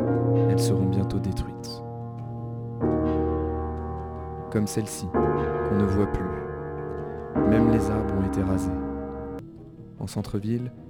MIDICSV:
0, 0, Header, 1, 2, 480
1, 0, Start_track
1, 0, Key_signature, -6, "minor"
1, 0, Tempo, 500000
1, 9015, End_track
2, 0, Start_track
2, 0, Title_t, "Upright piano"
2, 0, Program_c, 0, 0
2, 0, Control_c, 0, 64, 127
2, 0, Note_on_c, 0, 41, 34
2, 0, Note_on_c, 0, 46, 37
2, 0, Note_on_c, 0, 57, 28
2, 0, Note_on_c, 0, 63, 27
2, 0, Note_on_c, 0, 66, 34
2, 0, Note_on_c, 0, 72, 43
2, 0, Note_on_c, 0, 73, 42
2, 45, Note_on_c, 0, 58, 29
2, 60, Note_on_c, 0, 61, 27
2, 70, Note_on_c, 0, 65, 28
2, 71, Note_on_c, 0, 70, 44
2, 104, Control_c, 0, 64, 0
2, 107, Note_off_c, 0, 66, 0
2, 108, Note_off_c, 0, 72, 0
2, 109, Note_off_c, 0, 57, 0
2, 111, Note_off_c, 0, 73, 0
2, 112, Note_off_c, 0, 41, 0
2, 114, Note_off_c, 0, 63, 0
2, 313, Control_c, 0, 64, 127
2, 1879, Note_off_c, 0, 70, 0
2, 2659, Note_off_c, 0, 46, 0
2, 2686, Note_off_c, 0, 58, 0
2, 2693, Note_off_c, 0, 61, 0
2, 2695, Note_on_c, 0, 39, 45
2, 2698, Note_off_c, 0, 65, 0
2, 2709, Note_on_c, 0, 58, 38
2, 2716, Note_on_c, 0, 63, 37
2, 2723, Note_on_c, 0, 66, 35
2, 2762, Control_c, 0, 64, 0
2, 2910, Control_c, 0, 64, 127
2, 4907, Note_off_c, 0, 39, 0
2, 4914, Note_off_c, 0, 58, 0
2, 4917, Note_off_c, 0, 63, 0
2, 4921, Note_off_c, 0, 66, 0
2, 4934, Note_on_c, 0, 38, 51
2, 4937, Note_on_c, 0, 58, 38
2, 4949, Note_on_c, 0, 65, 42
2, 4958, Note_on_c, 0, 68, 39
2, 4986, Control_c, 0, 64, 0
2, 5130, Control_c, 0, 64, 127
2, 7040, Note_off_c, 0, 38, 0
2, 7041, Note_off_c, 0, 58, 0
2, 7047, Note_off_c, 0, 65, 0
2, 7051, Note_off_c, 0, 68, 0
2, 7057, Note_on_c, 0, 37, 50
2, 7067, Note_on_c, 0, 58, 43
2, 7079, Note_on_c, 0, 63, 48
2, 7085, Note_on_c, 0, 67, 42
2, 7112, Control_c, 0, 64, 0
2, 7251, Control_c, 0, 64, 127
2, 9015, Note_off_c, 0, 37, 0
2, 9015, Note_off_c, 0, 58, 0
2, 9015, Note_off_c, 0, 63, 0
2, 9015, Note_off_c, 0, 67, 0
2, 9015, End_track
0, 0, End_of_file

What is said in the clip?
Elles seront bientôt détruites. Comme celle-ci, qu'on ne voit plus. Même les arbres ont été rasés. En centre-ville,